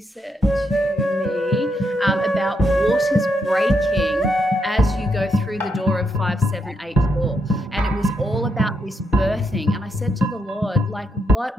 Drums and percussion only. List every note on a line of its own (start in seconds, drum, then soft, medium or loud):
0.43 taiko medium
0.43 taiko high medium
0.57 taiko high soft
0.71 taiko high soft
0.84 taiko high soft
0.98 taiko high medium
1.12 taiko high soft
1.25 taiko high soft
1.52 taiko high medium
1.67 taiko high soft
1.80 taiko high soft
1.93 taiko high soft
2.07 taiko high medium
2.20 taiko high soft
2.34 taiko high soft
2.48 taiko high soft
2.60 taiko medium
2.60 taiko high medium
2.88 taiko high soft
3.02 taiko high soft
3.16 taiko high medium
3.29 taiko high soft
3.42 taiko high soft
3.69 taiko medium
3.69 taiko high medium
3.83 taiko high soft
3.97 taiko medium
3.97 taiko high soft
4.11 taiko high soft
4.25 taiko high medium
4.38 taiko high soft
4.52 taiko high soft
4.65 taiko high soft
4.78 taiko medium
4.78 taiko low-mid medium
4.78 taiko high medium
4.78 high woodblock soft
5.06 taiko low-mid medium
5.20 taiko high soft
5.33 taiko low-mid medium
5.33 taiko high medium
5.33 high woodblock soft
5.61 taiko rim medium
5.74 taiko high soft
5.87 taiko low-mid medium
5.87 taiko high medium
5.87 high woodblock soft
6.02 taiko low-mid medium
6.15 taiko low-mid medium
6.15 high woodblock soft
6.28 taiko high soft
6.42 taiko low-mid medium
6.42 taiko high medium
6.42 high woodblock soft
6.96 taiko medium
6.96 taiko mid medium
6.96 taiko high medium
6.96 high woodblock medium
7.24 taiko mid medium
7.37 taiko high soft
7.50 taiko mid loud
7.50 taiko high medium
7.50 high woodblock soft
7.77 taiko rim medium
7.77 taiko medium
7.91 taiko high soft
8.04 taiko mid medium
8.04 taiko high medium
8.04 high woodblock medium
8.19 taiko mid medium
8.33 taiko mid medium
8.45 taiko high soft
8.59 taiko mid medium
8.59 taiko high medium
8.59 high woodblock soft
9.00 taiko high soft
9.13 taiko medium
9.13 taiko low-mid medium
9.13 taiko high medium
9.13 high woodblock medium
9.27 taiko low-mid medium
9.40 taiko low-mid medium
9.53 taiko low-mid medium
9.53 taiko high soft
9.67 taiko low-mid medium
9.67 taiko high medium
9.67 high woodblock soft
9.94 taiko low-mid medium
10.08 taiko low-mid medium
10.08 taiko high soft
10.21 taiko high medium
10.21 high woodblock medium
10.49 high woodblock soft
10.62 taiko high soft
10.76 taiko low-mid medium
10.76 taiko high medium
10.76 high woodblock soft
11.17 taiko high soft
11.29 taiko medium
11.29 taiko low-mid medium
11.29 taiko mid medium
11.29 taiko high medium
11.29 high woodblock medium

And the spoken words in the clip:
said to me um, about waters breaking as you go through the door of 5784 and it was all about this birthing. And i said to the lord like what